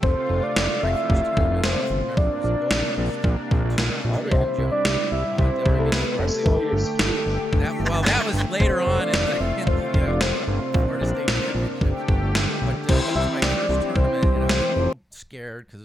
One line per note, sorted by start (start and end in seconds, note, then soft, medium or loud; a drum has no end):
0.00 0.15 F1 loud
0.00 6.42 C3 medium
0.00 2.13 A3 medium
0.00 2.15 F4 medium
0.00 0.45 C5 loud
0.00 kick loud
0.30 0.42 F1 loud
0.43 0.83 D5 loud
0.56 0.69 F1 loud
0.56 snare loud
0.83 0.95 F1 loud
0.83 1.60 E5 loud
1.10 1.22 F1 loud
1.10 kick medium
1.37 1.49 F1 loud
1.37 kick medium
1.50 1.62 F1 loud
1.64 1.76 F1 loud
1.64 2.19 C5 medium
1.64 snare loud
1.90 2.02 G1 medium
2.17 2.29 A#1 loud
2.17 4.29 A#3 medium
2.17 4.29 D4 medium
2.17 2.44 D5 loud
2.17 kick loud
2.44 2.56 A#1 medium
2.44 2.94 D5 medium
2.71 2.83 A#1 loud
2.71 snare loud
2.98 3.10 A#1 loud
3.24 3.36 A#1 loud
3.24 kick medium
3.51 3.63 A#1 loud
3.51 kick medium
3.65 3.77 A#1 medium
3.78 3.90 A#1 loud
3.78 snare loud
4.05 4.17 A#1 medium
4.32 4.44 C2 loud
4.32 6.44 G3 medium
4.32 6.44 E4 medium
4.32 4.69 C5 loud
4.32 kick loud
4.58 4.70 C2 medium
4.72 5.09 D5 loud
4.85 4.97 C2 loud
4.85 snare loud
5.12 5.24 C2 loud
5.12 5.37 E5 loud
5.38 5.51 C2 loud
5.38 5.76 C5 loud
5.38 kick medium
5.66 5.78 C2 loud
5.66 kick medium
5.79 5.91 C2 loud
5.79 5.94 A4 medium
5.92 6.04 C2 loud
5.92 6.21 B4 loud
5.92 snare loud
6.19 6.31 F1 medium
6.19 7.80 A4 medium
6.46 6.58 G1 loud
6.46 8.58 D3 medium
6.46 8.58 A3 medium
6.46 8.58 G4 medium
6.46 kick loud
6.73 6.85 G1 loud
6.99 7.11 G1 loud
6.99 snare loud
7.26 7.38 G1 loud
7.53 7.65 G1 loud
7.53 kick medium
7.80 7.92 G1 medium
7.93 8.05 G1 loud
8.06 8.19 G1 loud
8.06 snare loud
8.33 8.45 G1 medium
8.60 8.72 F1 loud
8.60 11.78 C3 medium
8.60 10.72 A3 medium
8.60 10.72 F4 medium
8.60 9.02 C5 loud
8.60 kick loud
8.87 8.99 F1 loud
9.00 9.42 D5 loud
9.14 9.26 F1 loud
9.14 snare loud
9.40 9.52 F1 medium
9.40 9.67 E5 loud
9.67 9.79 F1 loud
9.67 10.05 C5 loud
9.67 kick medium
9.94 10.06 F1 loud
9.94 kick medium
10.07 10.19 F1 loud
10.07 10.22 D5 medium
10.21 10.33 F1 medium
10.21 10.47 C5 medium
10.21 snare loud
10.48 10.60 G1 medium
10.48 12.04 C5 medium
10.74 10.86 A#1 loud
10.74 11.81 A#3 medium
10.74 11.81 D4 medium
10.74 kick loud
11.01 11.13 A#1 loud
11.28 11.40 A#1 loud
11.28 snare loud
11.55 11.67 A#1 loud
11.81 11.93 G1 loud
11.81 12.88 D3 medium
11.81 12.88 A3 medium
11.81 12.88 G4 medium
11.81 kick medium
12.08 12.20 G1 loud
12.08 kick medium
12.22 12.34 G1 loud
12.35 12.47 G1 loud
12.35 snare loud
12.62 12.74 B1 medium
12.89 13.01 C2 loud
12.89 14.93 E3 medium
12.89 13.53 C4 medium
12.89 14.93 C4 medium
12.89 13.53 E4 medium
12.89 13.53 G4 medium
12.89 14.93 G4 medium
12.89 13.53 C5 loud
12.89 kick loud
12.89 crash medium
13.15 13.27 C2 loud
13.15 13.28 E5 medium
13.42 13.54 C2 loud
13.42 13.92 D5 medium
13.42 snare loud
13.69 13.81 C2 loud
13.69 14.23 C4 medium
13.69 14.23 E4 medium
13.69 14.23 G4 medium
13.69 14.23 C5 medium
13.96 14.08 C2 loud
13.96 14.46 C5 loud
13.96 kick medium
14.23 14.35 C2 loud
14.23 kick medium
14.36 14.48 C2 loud
14.36 14.90 C4 medium
14.36 14.90 E4 medium
14.36 14.90 G4 medium
14.36 14.90 C5 medium
14.49 14.61 C2 loud
14.49 14.93 C5 medium
14.49 snare loud
14.76 14.88 F1 medium